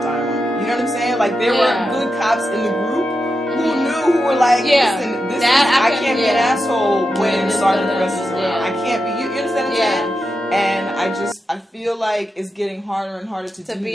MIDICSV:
0, 0, Header, 1, 6, 480
1, 0, Start_track
1, 0, Tempo, 1073345
1, 830, Time_signature, 4, 2, 24, 8
1, 1792, Tempo, 1023891
1, 2752, Tempo, 1052632
1, 4192, Tempo, 1006711
1, 5196, End_track
2, 0, Start_track
2, 0, Title_t, "Flute"
2, 0, Program_c, 0, 73
2, 0, Note_on_c, 0, 77, 64
2, 107, Note_off_c, 0, 77, 0
2, 110, Note_on_c, 0, 77, 63
2, 580, Note_off_c, 0, 77, 0
2, 589, Note_on_c, 0, 77, 58
2, 825, Note_off_c, 0, 77, 0
2, 1074, Note_on_c, 0, 78, 62
2, 1546, Note_off_c, 0, 78, 0
2, 1555, Note_on_c, 0, 78, 66
2, 2023, Note_off_c, 0, 78, 0
2, 2035, Note_on_c, 0, 78, 58
2, 2500, Note_off_c, 0, 78, 0
2, 2512, Note_on_c, 0, 78, 52
2, 2748, Note_off_c, 0, 78, 0
2, 2756, Note_on_c, 0, 77, 56
2, 2990, Note_off_c, 0, 77, 0
2, 2995, Note_on_c, 0, 77, 61
2, 3468, Note_off_c, 0, 77, 0
2, 3478, Note_on_c, 0, 77, 57
2, 3945, Note_off_c, 0, 77, 0
2, 3956, Note_on_c, 0, 77, 55
2, 4295, Note_off_c, 0, 77, 0
2, 4434, Note_on_c, 0, 77, 51
2, 4668, Note_off_c, 0, 77, 0
2, 4912, Note_on_c, 0, 77, 54
2, 5196, Note_off_c, 0, 77, 0
2, 5196, End_track
3, 0, Start_track
3, 0, Title_t, "Oboe"
3, 0, Program_c, 1, 68
3, 0, Note_on_c, 1, 68, 96
3, 514, Note_off_c, 1, 68, 0
3, 590, Note_on_c, 1, 70, 88
3, 828, Note_on_c, 1, 72, 99
3, 835, Note_off_c, 1, 70, 0
3, 1555, Note_on_c, 1, 70, 91
3, 1562, Note_off_c, 1, 72, 0
3, 1794, Note_on_c, 1, 68, 89
3, 1801, Note_off_c, 1, 70, 0
3, 2148, Note_off_c, 1, 68, 0
3, 2270, Note_on_c, 1, 70, 97
3, 2753, Note_on_c, 1, 72, 98
3, 2760, Note_off_c, 1, 70, 0
3, 3237, Note_on_c, 1, 70, 95
3, 3244, Note_off_c, 1, 72, 0
3, 3715, Note_off_c, 1, 70, 0
3, 3717, Note_on_c, 1, 69, 87
3, 4183, Note_off_c, 1, 69, 0
3, 4194, Note_on_c, 1, 72, 94
3, 4672, Note_on_c, 1, 70, 93
3, 4679, Note_off_c, 1, 72, 0
3, 5196, Note_off_c, 1, 70, 0
3, 5196, End_track
4, 0, Start_track
4, 0, Title_t, "Clarinet"
4, 0, Program_c, 2, 71
4, 0, Note_on_c, 2, 62, 59
4, 110, Note_off_c, 2, 62, 0
4, 117, Note_on_c, 2, 62, 64
4, 584, Note_off_c, 2, 62, 0
4, 596, Note_on_c, 2, 62, 62
4, 829, Note_off_c, 2, 62, 0
4, 1071, Note_on_c, 2, 63, 65
4, 1544, Note_off_c, 2, 63, 0
4, 1557, Note_on_c, 2, 63, 62
4, 2024, Note_off_c, 2, 63, 0
4, 2037, Note_on_c, 2, 63, 59
4, 2501, Note_off_c, 2, 63, 0
4, 2510, Note_on_c, 2, 63, 57
4, 2747, Note_off_c, 2, 63, 0
4, 2756, Note_on_c, 2, 63, 58
4, 2991, Note_off_c, 2, 63, 0
4, 2998, Note_on_c, 2, 63, 59
4, 3469, Note_off_c, 2, 63, 0
4, 3482, Note_on_c, 2, 63, 56
4, 3884, Note_off_c, 2, 63, 0
4, 3962, Note_on_c, 2, 63, 57
4, 4428, Note_off_c, 2, 63, 0
4, 4440, Note_on_c, 2, 63, 58
4, 4672, Note_off_c, 2, 63, 0
4, 4915, Note_on_c, 2, 61, 57
4, 5196, Note_off_c, 2, 61, 0
4, 5196, End_track
5, 0, Start_track
5, 0, Title_t, "French horn"
5, 0, Program_c, 3, 60
5, 0, Note_on_c, 3, 62, 77
5, 113, Note_on_c, 3, 63, 77
5, 120, Note_off_c, 3, 62, 0
5, 350, Note_on_c, 3, 65, 76
5, 357, Note_off_c, 3, 63, 0
5, 520, Note_off_c, 3, 65, 0
5, 592, Note_on_c, 3, 62, 72
5, 831, Note_on_c, 3, 63, 90
5, 838, Note_off_c, 3, 62, 0
5, 1792, Note_on_c, 3, 65, 74
5, 1799, Note_off_c, 3, 63, 0
5, 2032, Note_on_c, 3, 63, 71
5, 2039, Note_off_c, 3, 65, 0
5, 2187, Note_off_c, 3, 63, 0
5, 2270, Note_on_c, 3, 61, 74
5, 2752, Note_on_c, 3, 60, 79
5, 2759, Note_off_c, 3, 61, 0
5, 3716, Note_on_c, 3, 65, 84
5, 3722, Note_off_c, 3, 60, 0
5, 4667, Note_off_c, 3, 65, 0
5, 4670, Note_on_c, 3, 63, 74
5, 5149, Note_on_c, 3, 61, 67
5, 5156, Note_off_c, 3, 63, 0
5, 5196, Note_off_c, 3, 61, 0
5, 5196, End_track
6, 0, Start_track
6, 0, Title_t, "Bassoon"
6, 0, Program_c, 4, 70
6, 0, Note_on_c, 4, 46, 81
6, 294, Note_off_c, 4, 46, 0
6, 351, Note_on_c, 4, 46, 80
6, 775, Note_off_c, 4, 46, 0
6, 833, Note_on_c, 4, 46, 81
6, 1257, Note_off_c, 4, 46, 0
6, 1315, Note_on_c, 4, 46, 69
6, 1736, Note_off_c, 4, 46, 0
6, 1791, Note_on_c, 4, 46, 77
6, 2214, Note_off_c, 4, 46, 0
6, 2270, Note_on_c, 4, 46, 75
6, 2693, Note_off_c, 4, 46, 0
6, 2754, Note_on_c, 4, 45, 74
6, 3181, Note_off_c, 4, 45, 0
6, 3237, Note_on_c, 4, 45, 72
6, 3658, Note_off_c, 4, 45, 0
6, 3715, Note_on_c, 4, 45, 69
6, 4135, Note_off_c, 4, 45, 0
6, 4192, Note_on_c, 4, 45, 74
6, 4617, Note_off_c, 4, 45, 0
6, 4671, Note_on_c, 4, 46, 72
6, 5094, Note_off_c, 4, 46, 0
6, 5149, Note_on_c, 4, 46, 67
6, 5196, Note_off_c, 4, 46, 0
6, 5196, End_track
0, 0, End_of_file